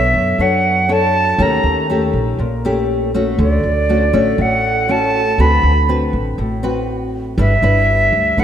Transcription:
Already playing: upright bass B1, nylon-string guitar B3 D4 A4 C#5, flute E5
0.14 upright bass F#2
0.38 upright bass F#2, nylon-string guitar F#3 D4 A4 C#5, flute F#5
0.89 nylon-string guitar D4 A4 C#5, flute A5
1.38 upright bass D#2, nylon-string guitar D#3 A3 C#4 G4, flute A#5
1.63 upright bass D#2
1.90 nylon-string guitar A3 C#4 G4
2.13 upright bass A#1
2.38 upright bass A#1, nylon-string guitar A#2
2.65 nylon-string guitar A3 C#4 G4
3.14 nylon-string guitar A3 C#4 F#4
3.38 upright bass D2, nylon-string guitar D3, flute D5
3.63 upright bass D2
3.89 nylon-string guitar A3 C#4 F#4
4.13 upright bass A1, nylon-string guitar A3 C#4 F#4
4.38 upright bass A1, nylon-string guitar A2, flute F#5
4.88 nylon-string guitar A3 C#4 F#4, flute A5
5.38 upright bass D2, nylon-string guitar D3 C4 F#4 B4, flute B5
5.63 upright bass D2
5.89 nylon-string guitar C4 F#4 B4
6.13 upright bass A1
6.38 upright bass A1, nylon-string guitar A2
6.63 nylon-string guitar C4 F#4 B4
7.38 upright bass G1, nylon-string guitar G3 D4 E4 B4, flute E5
7.62 upright bass G1, nylon-string guitar D4 E4 B4
8.12 upright bass D2
8.37 upright bass D2, nylon-string guitar D3 D4 E4 B4, flute F#5

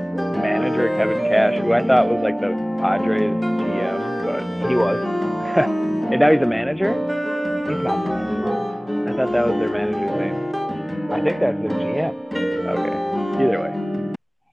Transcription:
Already playing: upright bass F2, nylon-string guitar F3 D4 A4 C5, grand piano C4 A4 D5
0.12 grand piano C4 A4 A#4 D5
0.18 alto saxophone G4
0.33 upright bass D#2, nylon-string guitar D#3 G3 F4, trombone D#4, grand piano G4 D5 F5
0.58 alto saxophone A4
0.74 nylon-string guitar G3 F4, alto saxophone C5
0.95 upright bass A#1
1.15 upright bass A#1, nylon-string guitar A#2, trombone A#3, alto saxophone D5
1.35 nylon-string guitar G3 D4 F4, grand piano G4 D5 F5
1.56 upright bass A1, alto saxophone G4
1.76 nylon-string guitar A3 C4 F4, alto saxophone A4
1.94 upright bass D2, nylon-string guitar D3, grand piano D4 A4 C5, trombone D4
1.99 grand piano F5
2.37 nylon-string guitar A3 C4 F4, trombone C4
2.58 upright bass A1
2.78 upright bass A1, nylon-string guitar A2
2.98 nylon-string guitar A3 C4 F4
3.18 upright bass A1
3.42 alto saxophone F4
3.56 upright bass A#1, trombone A#3, nylon-string guitar A#3 D4 A4 C5, grand piano C4 A4
3.62 grand piano D5
3.83 alto saxophone G4
3.99 nylon-string guitar D4 A4 C5
4.20 upright bass F2, alto saxophone A4
4.40 upright bass F2, nylon-string guitar F3
4.60 nylon-string guitar D4 A4 C5, alto saxophone G4
4.79 upright bass A#1, grand piano C4 A4 D5
5.01 nylon-string guitar G3 D#4 F4, alto saxophone F4
5.18 upright bass A1, nylon-string guitar A2, trombone A3, grand piano D#4 G4
5.22 grand piano A4 F5
5.62 nylon-string guitar G3 D#4 F4, alto saxophone D#4
5.83 upright bass A1
5.99 upright bass A#1, nylon-string guitar A#2 A3 D4 F4, grand piano A#3 D4 A4
6.04 trombone A#3, alto saxophone D4, grand piano F5
6.23 nylon-string guitar D4 F4
6.44 upright bass F2
6.81 upright bass A#1, nylon-string guitar A#3 D4 A4 C5, grand piano C4 A4
6.87 grand piano D5
7.09 alto saxophone D4
7.25 nylon-string guitar D4 A4 C5
7.45 upright bass F2
7.65 upright bass F2, nylon-string guitar F3
7.70 alto saxophone A4
7.86 nylon-string guitar F#3 C4 D#4, alto saxophone G4
8.05 upright bass D2, grand piano F#4 C5 D#5
8.11 alto saxophone F#4
8.27 nylon-string guitar F3 G#3 D4
8.43 nylon-string guitar B2, grand piano F4 G#4 B4
8.47 upright bass B1, alto saxophone G4, grand piano G5
8.87 nylon-string guitar F3 G#3 D4
9.07 upright bass D2, alto saxophone F4
9.27 upright bass D2, nylon-string guitar B2
9.46 nylon-string guitar F3 G#3 D4, grand piano F4 G#4 B4 G5
9.67 upright bass D2
9.73 alto saxophone G#4
9.93 alto saxophone G4
10.06 upright bass C2, nylon-string guitar C3 D#3 A#3 D4, grand piano A#4 C5 D5
10.12 grand piano D#4, alto saxophone F4
10.53 alto saxophone G4
10.69 upright bass G2, nylon-string guitar D#3 A#3 D4
10.89 upright bass G2, nylon-string guitar G2
11.08 nylon-string guitar D#3 A#3 D4, grand piano D#4 A#4 C5 D5
11.30 upright bass G2
11.67 upright bass A#1, nylon-string guitar A#3 D4 A4 C5, grand piano C4 A4
11.73 grand piano D5
12.31 upright bass F2, nylon-string guitar D4 A4 C5
12.35 alto saxophone A#4
12.51 upright bass F2, nylon-string guitar F3
12.57 alto saxophone A4
12.71 upright bass A2, nylon-string guitar D4 A4 C5
12.76 alto saxophone G4
12.92 upright bass G2
13.12 upright bass F2, nylon-string guitar G3 D4 F4
13.16 alto saxophone F4
13.31 upright bass D#2, nylon-string guitar D#3, grand piano G4 D5 F5
13.74 nylon-string guitar G3 D4 F4
13.94 upright bass A#1

